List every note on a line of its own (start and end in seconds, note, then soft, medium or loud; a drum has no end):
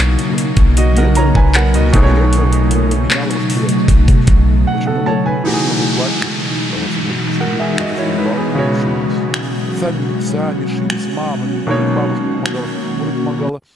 0.00 0.17 B1 loud
0.00 1.89 B2 medium
0.00 5.40 B2 medium
0.00 5.40 C#3 medium
0.00 1.91 F#3 medium
0.00 1.90 A#3 medium
0.00 1.91 A#3 medium
0.00 1.91 D#4 medium
0.00 5.40 D#4 medium
0.00 1.95 E4 medium
0.00 0.75 C#5 medium
0.00 closed hi-hat medium
0.19 closed hi-hat soft
0.38 closed hi-hat medium
0.57 1.32 B1 loud
0.57 kick loud
0.57 closed hi-hat soft
0.77 0.96 F#4 medium
0.77 0.96 D#5 medium
0.77 closed hi-hat medium
0.97 1.16 A#4 medium
0.97 1.15 F#5 medium
0.97 closed hi-hat medium
1.15 1.35 C#5 medium
1.15 1.35 A#5 medium
1.15 closed hi-hat medium
1.35 1.76 B1 loud
1.35 1.55 B4 medium
1.35 1.54 G#5 medium
1.35 kick medium
1.54 1.74 A#4 medium
1.54 1.74 F#5 medium
1.54 clap loud
1.54 closed hi-hat medium
1.74 1.93 C#2 loud
1.74 2.12 F#4 medium
1.74 2.12 D#5 medium
1.74 closed hi-hat soft
1.92 3.07 B1 medium
1.92 5.01 B2 medium
1.92 5.41 F#3 medium
1.92 5.01 A3 medium
1.92 5.41 A3 medium
1.92 5.02 D#4 medium
1.92 4.24 G#4 medium
1.92 2.02 C5 medium
1.92 kick loud
1.92 closed hi-hat medium
2.03 4.28 C#5 medium
2.33 closed hi-hat medium
2.53 closed hi-hat soft
2.71 closed hi-hat medium
2.91 closed hi-hat soft
3.11 clap loud
3.11 closed hi-hat medium
3.31 closed hi-hat soft
3.50 open hi-hat soft
3.69 closed hi-hat soft
3.88 4.07 B1 loud
3.88 kick loud
3.88 closed hi-hat medium
4.08 4.27 B2 loud
4.08 kick medium
4.08 closed hi-hat soft
4.27 4.65 B1 loud
4.27 kick loud
4.27 closed hi-hat medium
4.67 4.85 F#5 medium
4.87 5.05 A4 medium
4.87 5.05 F#5 medium
5.06 5.25 C#5 medium
5.06 5.25 A5 medium
5.26 5.63 B4 medium
5.26 5.62 G#5 medium
5.44 13.49 B2 medium
5.44 8.52 E3 medium
5.44 8.53 E3 medium
5.44 11.64 G#3 medium
5.44 8.53 D#4 medium
5.44 7.36 D#4 medium
5.44 13.49 F#4 medium
5.44 7.36 F#4 medium
5.44 5.52 G4 medium
5.44 downlifter medium
5.54 7.40 G#4 medium
6.22 finger snap loud
7.40 7.59 A#4 soft
7.40 7.58 F#5 medium
7.60 7.78 G#4 medium
7.60 7.78 E5 medium
7.78 7.97 F#4 medium
7.78 7.97 D#5 medium
7.78 finger snap loud
7.98 8.17 E4 medium
7.98 8.16 C#5 medium
8.18 8.36 D#4 medium
8.18 8.36 B4 medium
8.38 8.55 B3 medium
8.38 8.74 G#4 medium
8.55 11.63 C#3 medium
8.55 11.65 F#3 medium
8.55 11.64 B3 medium
8.55 13.49 C#4 medium
8.55 11.65 F#4 medium
8.55 11.65 C#5 medium
9.34 finger snap loud
10.90 finger snap loud
11.67 13.49 B2 medium
11.67 13.49 D#3 medium
11.67 13.49 A#3 medium
11.67 13.49 D#4 medium
11.67 13.49 C#5 medium
12.46 finger snap loud